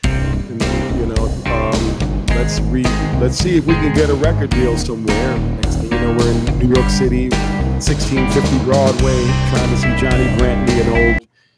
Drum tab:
CC |----------------|----------------|----------------|----------------|
HH |o---o---o---o---|o---o---o---o---|o---o---o---o---|o---o-----------|
SD |----o-------o---|----o-------o---|----o-------o---|----o---oo-oo-oo|
BD |o-------o-----o-|o-------o-----o-|o-------o-----o-|o-------o-------|

CC |x---------------|
HH |----o---o---o---|
SD |----o-------o---|
BD |o-------o-o-----|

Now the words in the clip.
and we, you know, um, let's re let's see if we can get a record deal somewhere. And next thing you know, we're in New York City, 1650 Broadway, trying to see Johnny Brantley, an old,